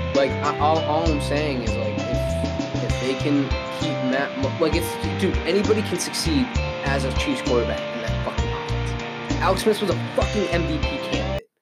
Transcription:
Already playing: distorted electric guitar C3 E3 G3 C4 E4, overdriven electric guitar E3 C4, clean electric guitar C5
0.14 overdriven electric guitar E4, clean electric guitar A4, snare, closed hi-hat
0.30 fingered electric bass G2, shaker
0.44 overdriven electric guitar C4, clean electric guitar G4, closed hi-hat, shaker
0.60 fingered electric bass G2
0.75 overdriven electric guitar E4, clean electric guitar D5, closed hi-hat
1.06 fingered electric bass C2, overdriven electric guitar C3, clean electric guitar C5, kick, closed hi-hat, shaker
1.36 overdriven electric guitar E3, closed hi-hat, shaker
1.67 fingered electric bass G2, overdriven electric guitar C4, clean electric guitar C5, kick, closed hi-hat, shaker
1.84 shaker
1.96 overdriven electric guitar E4, clean electric guitar E5, snare, shaker
2.13 fingered electric bass C2, snare
2.27 fingered electric bass E2, overdriven electric guitar C4, shaker
2.44 snare, shaker
2.58 overdriven electric guitar E4, snare, shaker
2.74 fingered electric bass C3, snare
2.89 overdriven electric guitar C3 E4, fingered electric bass C3, distorted electric guitar E3 G3 C4 G4, transistor combo organ C5 E5 D6, clean electric guitar C5, synth bell G5, kick, crash, shaker
3.20 fingered electric bass C3, distorted electric guitar E3 G3 C4 G4, ride
3.35 shaker
3.50 overdriven electric guitar C3 E4, distorted electric guitar E3 G3 C4 G4, clean electric guitar C5, synth bell A5, kick, ride
3.66 shaker
3.80 fingered electric bass C3, overdriven electric guitar C3 E4, distorted electric guitar E3 G3 C4 G4, clean electric guitar D5, synth bell G5, snare, ride, shaker
4.10 overdriven electric guitar C3 E4, distorted electric guitar E3 G3 C4 G4, ride
4.42 fingered electric bass A2, distorted electric guitar E3 G3 C4 G4, ride, shaker
4.71 overdriven electric guitar G2 D3, fingered electric bass G2, distorted electric guitar G3 A#3 D4 G4, clean electric guitar A#4, transistor combo organ A#4 G5, synth bell G5, kick, ride, shaker
5.03 fingered electric bass G2, distorted electric guitar G3 A#3 D4 G4, ride
5.19 shaker
5.33 overdriven electric guitar D3, distorted electric guitar G3 A#3 D4 G4, kick, ride
5.49 shaker
5.64 fingered electric bass G2, overdriven electric guitar G2 D3, distorted electric guitar G3 A#3 D4 G4, snare, ride, shaker
5.93 overdriven electric guitar D3, distorted electric guitar G3 A#3 D4 G4, ride, shaker
6.25 fingered electric bass D#2, distorted electric guitar G3 A#3 D4 G4, ride, shaker
6.54 fingered electric bass D2, distorted electric guitar D3 A3 D4 F4, overdriven electric guitar F3, transistor combo organ C5 F5, clean electric guitar C5, synth bell A5, kick, ride, shaker
6.86 fingered electric bass D2, distorted electric guitar D3 A3 D4 F4, ride
7.02 shaker
7.16 distorted electric guitar D3 A3 D4 F4, overdriven electric guitar F3, clean electric guitar C5, synth bell A5, kick, ride
7.31 shaker
7.46 fingered electric bass D2, distorted electric guitar D3 A3 D4 F4, overdriven electric guitar F3, clean electric guitar D5, synth bell A5, snare, ride, shaker
7.77 distorted electric guitar D3 A3 D4 F4, overdriven electric guitar F3, ride
8.07 fingered electric bass B1, distorted electric guitar D3 A3 D4 F4, ride, shaker
8.37 fingered electric bass A#1, overdriven electric guitar A#2 F3, distorted electric guitar D3 A#3 D4 F4, clean electric guitar A#4, transistor combo organ A#4 A5, synth bell F5, kick, ride, shaker
8.68 fingered electric bass A#1, distorted electric guitar D3 A#3 D4 F4, ride
8.99 distorted electric guitar D3 A#3 D4 F4, overdriven electric guitar F3, ride
9.29 fingered electric bass A#1, overdriven electric guitar A#2 F3, distorted electric guitar D3 A#3 D4 F4, snare, ride, shaker
9.59 distorted electric guitar D3 A#3 D4 F4, overdriven electric guitar F3, ride
9.90 fingered electric bass A#2, distorted electric guitar D3 A#3 D4 F4, ride, shaker
10.20 fingered electric bass C2, overdriven electric guitar C3 E4, distorted electric guitar E3 G3 C4 G4, clean electric guitar C5, transistor combo organ C5 E5, synth bell G5, kick, crash, shaker
10.52 fingered electric bass C2, distorted electric guitar E3 G3 C4 G4, ride
10.68 shaker
10.82 overdriven electric guitar C3 E4, distorted electric guitar E3 G3 C4 G4, clean electric guitar C5, synth bell A5, kick, ride
10.98 shaker
11.12 fingered electric bass C2, overdriven electric guitar C3 E4, distorted electric guitar E3 G3 C4 G4, clean electric guitar D5, synth bell G5, snare, ride, shaker

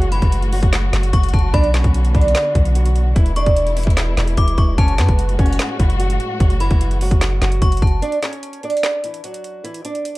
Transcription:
Already playing: 808-style bass F#1, string section A2 G#3 F#4
0.02 closed hi-hat
0.12 steel-string acoustic guitar E3 E4, synth bell B5, closed hi-hat
0.22 808-style bass F#1, kick, closed hi-hat
0.32 closed hi-hat
0.42 closed hi-hat
0.53 steel-string acoustic guitar F#3 F#4, closed hi-hat, open hi-hat
0.63 808-style bass F#1, kick, closed hi-hat
0.73 snare, clap, closed hi-hat
0.93 808-style bass F#1, steel-string acoustic guitar F#3 F#4, snare, clap, closed hi-hat
1.03 closed hi-hat
1.13 808-style bass F#1, synth bell C#6, kick, closed hi-hat
1.24 closed hi-hat
1.29 closed hi-hat
1.34 808-style bass F#1, synth bell A5, kick, closed hi-hat
1.39 closed hi-hat
1.54 808-style bass B1, string section D3 B3, steel-string acoustic guitar D4 D5, synth bell B5, kick, closed hi-hat
1.64 closed hi-hat
1.74 steel-string acoustic guitar C#4 C#5, snare, clap, closed hi-hat
1.84 808-style bass B1, kick, closed hi-hat
1.94 closed hi-hat
2.05 closed hi-hat
2.15 808-style bass B1, steel-string acoustic guitar D4 D5, kick, closed hi-hat
2.21 closed hi-hat
2.28 closed hi-hat
2.35 snare, clap, closed hi-hat
2.55 808-style bass B1, steel-string acoustic guitar E3 E4, kick, closed hi-hat
2.65 closed hi-hat
2.75 steel-string acoustic guitar F#3 F#4, closed hi-hat
2.86 closed hi-hat
2.96 closed hi-hat
3.15 808-style bass E1, string section B2 G#3 E4, steel-string acoustic guitar E3 E4, kick, closed hi-hat
3.26 closed hi-hat
3.36 steel-string acoustic guitar D4 D5, synth bell C#6, closed hi-hat
3.46 808-style bass E1, kick, closed hi-hat
3.56 closed hi-hat
3.67 closed hi-hat
3.77 steel-string acoustic guitar E3 E4, closed hi-hat, open hi-hat
3.83 808-style bass E1, kick, closed hi-hat
3.90 closed hi-hat
3.97 snare, clap, closed hi-hat
4.17 808-style bass E1, steel-string acoustic guitar E3 E4, snare, clap, closed hi-hat
4.27 closed hi-hat
4.37 808-style bass E1, synth bell D6, kick, closed hi-hat
4.48 closed hi-hat
4.58 808-style bass E1, synth bell C#6, kick, closed hi-hat
4.78 808-style bass F#1, string section A2 F#4, steel-string acoustic guitar C#4 C#5, synth bell A5, kick, closed hi-hat
4.88 closed hi-hat
4.98 808-style bass F#2, steel-string acoustic guitar B3 B4, snare, clap, closed hi-hat
5.09 808-style bass F#1, kick, closed hi-hat
5.19 closed hi-hat
5.29 closed hi-hat
5.39 808-style bass F#1, steel-string acoustic guitar C#4 C#5, kick, closed hi-hat
5.46 closed hi-hat
5.53 closed hi-hat
5.59 snare, clap, closed hi-hat
5.80 808-style bass F#1, steel-string acoustic guitar E3 E4, kick, closed hi-hat
5.90 closed hi-hat
5.99 steel-string acoustic guitar F#3 F#4, closed hi-hat
6.10 closed hi-hat
6.20 closed hi-hat
6.40 808-style bass F#1, steel-string acoustic guitar F#3 F#4, kick, closed hi-hat
6.50 closed hi-hat
6.60 steel-string acoustic guitar E3 E4, synth bell B5, closed hi-hat
6.71 808-style bass F#1, kick, closed hi-hat
6.81 closed hi-hat
6.91 closed hi-hat
7.01 steel-string acoustic guitar F#3 F#4, closed hi-hat, open hi-hat
7.11 808-style bass F#1, kick, closed hi-hat
7.21 snare, clap, closed hi-hat
7.42 808-style bass F#1, steel-string acoustic guitar F#3 F#4, snare, clap, closed hi-hat
7.52 closed hi-hat
7.62 808-style bass F#1, synth bell C#6, kick, closed hi-hat
7.72 closed hi-hat
7.77 closed hi-hat
7.82 808-style bass F#1, synth bell A5, kick, closed hi-hat
7.87 closed hi-hat
8.02 steel-string acoustic guitar D4 D5, closed hi-hat
8.12 closed hi-hat
8.22 steel-string acoustic guitar C#4 C#5, snare, clap, closed hi-hat
8.33 closed hi-hat
8.43 closed hi-hat
8.53 closed hi-hat
8.63 steel-string acoustic guitar D4 D5, closed hi-hat
8.70 closed hi-hat
8.77 closed hi-hat
8.83 snare, clap, closed hi-hat
9.04 steel-string acoustic guitar E3 E4, closed hi-hat
9.14 closed hi-hat
9.24 steel-string acoustic guitar F#3 F#4, closed hi-hat
9.34 closed hi-hat
9.44 closed hi-hat
9.64 steel-string acoustic guitar E3 E4, closed hi-hat
9.74 closed hi-hat
9.85 steel-string acoustic guitar D4 D5, closed hi-hat
9.95 closed hi-hat
10.05 closed hi-hat

